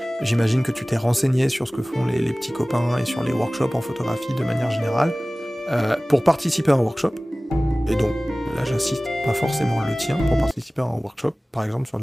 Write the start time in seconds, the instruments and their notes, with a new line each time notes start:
0.00 kalimba F4, soprano saxophone E5
0.21 soprano saxophone D5
0.38 kalimba D4
0.57 kalimba D4
0.77 kalimba F4
1.16 kalimba G4
1.35 kalimba F4
1.73 kalimba E4
1.92 kalimba D4, soprano saxophone A4
2.12 kalimba G4
2.49 kalimba E4, soprano saxophone A#4
2.68 kalimba E4, soprano saxophone C5
2.88 soprano saxophone D5
3.06 kalimba C4, soprano saxophone D5
3.26 kalimba C4, soprano saxophone C5
3.47 kalimba E4
3.64 soprano saxophone A#4
3.85 kalimba F4
4.03 kalimba E4, soprano saxophone C5
4.41 kalimba D4, soprano saxophone E5
4.63 kalimba C4
4.80 kalimba A#4, soprano saxophone D5
5.20 kalimba F4
5.39 kalimba F4
5.78 kalimba D4
5.97 kalimba D4
6.17 kalimba F4
6.55 kalimba G4
6.75 kalimba F4
7.13 kalimba E4
7.32 kalimba D4
7.50 upright bass A#1, kalimba E4, celesta G5, frame drum
7.71 kalimba D4
7.90 kalimba F4, soprano saxophone C5
8.09 kalimba E4
8.28 kalimba D4, soprano saxophone A#4
8.47 frame drum
8.66 kalimba G4, soprano saxophone D5
8.86 kalimba F4
9.05 celesta C5, soprano saxophone F5
9.24 kalimba G4
9.43 soprano saxophone G5, frame drum
9.63 kalimba D4
9.82 soprano saxophone E5
10.01 kalimba F4, soprano saxophone F5
10.19 upright bass A#1, kalimba E4, soprano saxophone E5, frame drum
10.38 kalimba D4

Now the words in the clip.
j'imagine que tu t'es renseigné sur ce que font les, les petits copains et sur les workshops en photographie de manière générale. Euh, pour participer à un workshop, et donc là j'insiste, pas forcément le tien, pour participer à un workshop, par exemple sur de